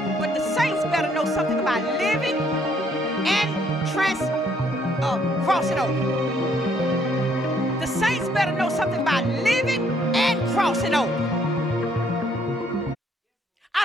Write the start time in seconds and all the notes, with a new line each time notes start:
Already playing: C#4 D#5 F5
0.07 G3 D#4 D#5
0.19 G3
0.33 D#4
0.45 A#3 A#4
0.55 D#3 G5
0.71 G4
0.84 D#3 F5
0.97 D#3
1.10 D#4 D#5
1.23 G3
1.36 D#3
1.49 A#3
1.62 G3
1.75 G3
1.87 D#4
2.01 A#3
2.14 D#3 C#5
2.27 G4
2.39 D#3
2.52 D#3
2.65 D#4
2.78 G3
2.92 D#3
3.04 A#3
3.17 G3
3.30 G3
3.43 D#3
3.56 G3
3.68 D#3
3.81 D#3
3.95 D#4
4.08 A#3
4.20 C3 D#5
4.33 D#4
4.46 G3
4.54 G4
4.59 C3
4.72 C4
4.85 F3
4.98 C3 C#5
5.02 D#5
5.11 G3
5.23 F3
5.36 F3
5.49 C4
5.63 G3
5.75 C3
5.89 D#4
6.02 G3 C5
6.15 C3
6.28 C4 A#4
6.40 F3
6.53 C3
6.66 G3
6.79 F3 C5
6.92 F3
7.05 C4
7.18 G3
7.31 C3
7.44 D#4
7.57 G3
7.69 C3
7.82 C4
7.95 F3
8.09 C3
8.21 G3
8.34 D#3 A#3 D#5
8.47 D#3 F4
8.60 A#3
8.73 F3
8.86 A#2
8.99 C#4
9.11 F3 C#5
9.22 A#2 A#4
9.38 A#3 C5
9.50 D#3
9.63 A#2 A#4
9.76 F3
9.89 D#3 C5
10.02 D#3
10.15 A#3
10.28 F3
10.41 A#2 C#5
10.54 C#4
10.67 F3
10.80 A#2
10.93 A#3
11.06 D#3
11.19 A#2
11.32 F3
11.44 D#3
11.57 D#3
11.70 A#2
11.83 A#3
11.96 A#2
12.09 F3
12.22 A#3
12.35 A#2
12.48 C#2 C#3 C#4
12.61 F4
12.70 G#3 F5
12.86 C#3 G#4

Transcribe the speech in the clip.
but the saints better know something about living and trans, uh, crossing over. The saints better know something about living and crossing over. I